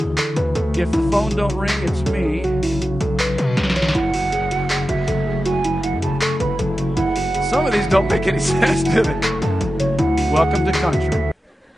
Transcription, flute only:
3.95 F#5
4.89 E5
5.46 G#5
5.84 F#5
6.02 A5
6.21 C#6
6.40 B5
6.97 F#5
7.91 E5
8.48 G#5
8.85 F#5
9.04 A5
9.23 C#6
9.42 A5
9.98 F#5
10.93 E5

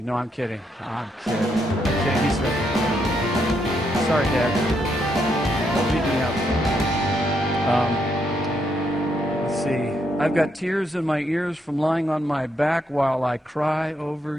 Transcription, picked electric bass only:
1.85 G1
2.15 G1
2.30 D2
2.45 D2
2.60 D2
2.76 D2
2.90 C2
3.05 A#1
3.20 A#1
3.34 E1
3.50 F1
3.65 F1
3.80 F1
3.95 F1
4.10 A1
4.25 G1
4.54 G1
4.70 D2
4.85 D2
4.99 D2
5.14 D2
5.29 D2
5.45 A#1
5.59 A#1
5.75 G1
5.90 F1
6.04 F1
6.21 F1
6.35 F1
6.50 D#2
6.65 G1
6.80 G1

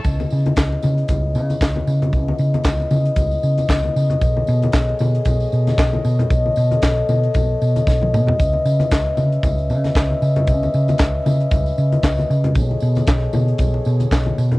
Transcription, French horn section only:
0.05 C#3 B3 E4 D#5
4.21 G#4 A4 C#5
6.30 A4
8.39 C#4 B4 E5
12.56 B3 G#4 A4 C#5 D#5

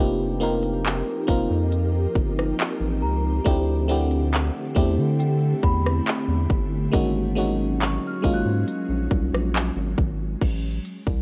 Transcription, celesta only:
Already playing: F#5
0.41 G5
3.02 A#5
3.90 F#5
5.19 G5
5.63 B5
7.81 C#6
8.07 F6
8.34 F#6

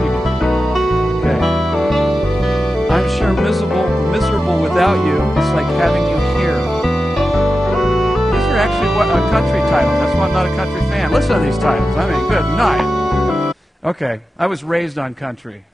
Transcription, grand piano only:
Already playing: G2 A3 F#4 G4 A4
0.41 B2 A3 D#4 F#4 B4
1.23 A3 D#4 F#4 B4
1.39 E3 G3 E4 F#4 D5
1.72 F#3 E4 F#4 A4
1.78 G3
3.20 G3 E4 F#4 E5
3.37 E3 A3 C4 G4 B4
3.70 A3 C4 G4 C5
5.19 A3 C4 G4 A4
5.36 D3 C4 E4 F#4 D5
5.68 C4 E4 F#4 A4
7.16 C4 E4 F#4 D5
7.34 G2 G3 B3 F#4 A4
7.66 G3 B3 F#4 A#4
7.72 B4
8.32 G2 G3 D4 F4 B4
9.14 G3 D4 F4 A4
9.31 C3 B3 D4 E4 C5
9.64 B2 D4 E4 B4
9.70 C5
11.12 B3 D4 E4 D5
11.29 A2 G3 C#4 F#4 B4
11.61 G3 C#4 F#4 A4
13.11 G3 C#4 F#4 B4
13.28 D3 G3 D4 E4 C5

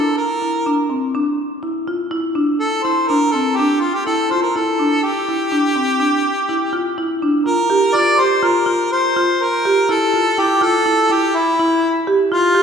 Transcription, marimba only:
0.42 E4
0.66 D4
0.90 C4
1.14 D4
1.63 E4
1.88 F4
2.11 E4
2.35 D4
2.85 E4
3.10 D4
3.34 C4
3.59 D4
4.07 E4
4.31 F4
4.56 E4
4.79 D4
5.29 E4
5.52 D4
5.76 C4
6.00 D4
6.49 E4
6.73 F4
6.98 E4
7.22 D4
7.46 F4
7.70 G4
7.95 F4
8.19 G4
8.43 F4
8.66 F4
9.17 F4
9.65 G4
9.89 E4
10.14 F4
10.38 E4
10.61 F4
10.86 E4
11.10 E4
11.59 E4
12.07 G4
12.32 F4
12.55 G4

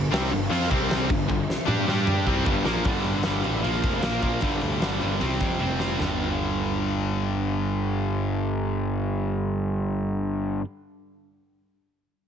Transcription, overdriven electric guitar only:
0.12 C3 G3 C4
0.32 G2 D3
0.51 F3 C4 F4
0.70 C3 G3 C4
1.10 G2 D3
1.28 G2 D3
1.67 G3 D4 G4
1.86 G3 D4 G4
2.25 C3 G3 C4
2.44 G2 D3 G3
2.65 A#2 F3 A#3
2.86 G2 D3 G3
3.25 G2 D3 G3
3.44 G2 D3 G3
3.62 A#2 F3 A#3
4.02 A#2 F3 A#3
4.22 A#2 F3 A#3
4.41 G2 D3 G3
4.81 G2 D3 G3
5.01 G2 D3 G3
5.20 C3 G3 C4
5.60 C3 G3 C4
5.80 C3 G3 C4
5.97 G2 D3
6.01 G3

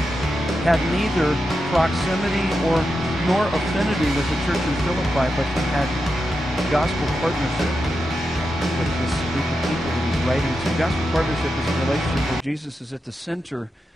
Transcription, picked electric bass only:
Already playing: B0
0.23 D1
0.61 B0
0.74 B0
1.49 F#1
1.75 E1
2.01 F#1
2.26 B0
2.76 E1
3.14 B0
3.27 F1
3.52 B0
3.90 D1
4.03 B0
4.29 B0
4.53 B0
5.05 B0
5.55 B0
5.80 B0
6.06 B0
6.32 B0
6.57 B0
7.08 F#1
7.33 A1
7.59 D1
7.85 E1
8.10 E1
8.36 E1
8.60 E1
9.12 E1
9.63 E1
9.88 E1
10.13 E1
10.39 E1
10.64 E1
11.16 B1
11.41 D1
11.66 E1
11.92 A#1
12.17 B0

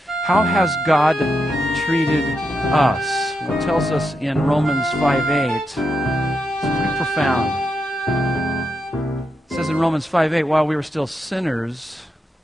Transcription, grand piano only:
0.34 F2 F3 G#3 C4 G#4
1.20 C2 C3 F3 G#3 C4 G#4
1.49 G1 G2 C#3 G3 A#3 G4
2.07 C#2 C#3 G3 A#3 G4
2.43 A1
2.50 A#1
2.57 B1
2.63 C2 C3 E3 G3 C4 G4
3.49 G1 G2 E3 G3 C4 G4
3.78 G#1 G#2 D#3 G#3 C4 G#4
4.35 D#1 D#2 D#3 G#3 C4 G#4
4.92 G1 G2 D3 G3 B3 F4
5.77 D2 D3 G3 B3 F4
6.05 C2 C3 E3 G3 E4
6.63 G1 G2 C3 E3 G3 E4
7.20 F2 C3 F3 G#3 F4
8.07 C2 C3 F3 G#3 F4
8.35 F2 C3 F3 G#3 F4
8.93 C2 C3 G3 A#3 E4
9.51 F2 G#3 C4 F4

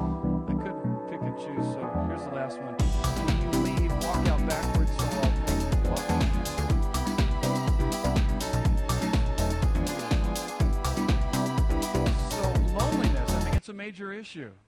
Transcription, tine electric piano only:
0.00 C2 E3 G3 B3 D4
0.23 C2 E3 G3 B3 D4
0.48 C2 E3 G3 B3 D4
0.84 B2 F#3 A3 C#4 D#4
1.21 B2 F#3 A3 C#4 D#4
1.57 B2 F#3 A3 C#4 D#4
1.94 E2 F3 G#3 B3 D4
2.79 G3 B3 D4 E4
3.16 G3 B3 D4 E4
3.52 G3 B3 D4 E4
3.89 G3 B3 D4 E4
4.14 G3 B3 D4 E4
4.38 G3 B3 D4 E4
4.74 F#3 A3 C#4 D#4
5.11 F#3 A3 C#4 D#4
5.47 F#3 A3 C#4 D#4
5.84 F3 G#3 B3 D4
6.09 F3 G#3 B3 D4
6.33 F3 G#3 B3 D4
6.69 G3 B3 D4 E4
7.06 G3 B3 D4 E4
7.42 G3 B3 D4 E4
7.79 G3 B3 D4 E4
8.04 G3 B3 D4 E4
8.28 G3 B3 D4 E4
8.65 F#3 A3 C#4 D#4
9.02 F#3 A3 C#4 D#4
9.38 F#3 A3 C#4 D#4
9.75 F3 G#3 B3 D4
10.11 F3 G#3 B3 D4
10.24 F3 G#3 B3 E4
10.60 G3 B3 D4 E4
10.97 G3 B3 D4 E4
11.33 G3 B3 D4 E4
11.69 G3 B3 D4 E4
11.94 G3 B3 D4 E4
12.19 G3 B3 D4 E4
12.55 F#3 A3 C#4 D#4
12.92 F#3 A3 C#4 D#4
13.28 F#3 A3 C#4 D#4

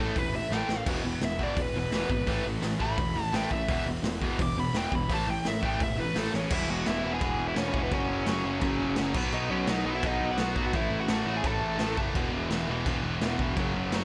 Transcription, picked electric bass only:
0.16 E1
0.50 A1
0.69 A1
0.86 E1
1.05 E1
1.22 E1
1.57 E1
1.75 E1
1.92 E1
2.10 G#1
2.27 A1
2.45 A1
2.62 A1
2.80 A1
2.97 E1
3.33 A1
3.51 A1
3.69 E1
3.86 E1
4.04 E1
4.39 E1
4.57 E1
4.74 E1
4.92 E1
5.09 A1
5.27 A1
5.45 A1
5.63 A1
5.80 E1
6.16 A1
6.34 A1
6.51 E1
6.70 E1
6.87 E1
7.04 E1
7.21 E1
7.38 E1
7.56 E1
7.74 E1
7.91 F#1
8.09 F#1
8.27 F#1
8.45 F#1
8.61 F#1
8.81 F#1
8.98 F#1
9.15 B1
9.33 B1
9.50 B1
9.67 B1
9.86 B1
10.03 B1
10.21 B1
10.38 B1
10.56 B1
10.73 A1
10.90 A1
11.08 A1
11.25 A1
11.44 A1
11.61 A1
11.79 A1
11.97 F#1
12.15 E1
12.34 E1
12.51 E1
12.68 E1
12.86 E1
13.03 E1
13.22 E1
13.39 E1
13.57 F#1
13.74 F#1
13.92 F#1

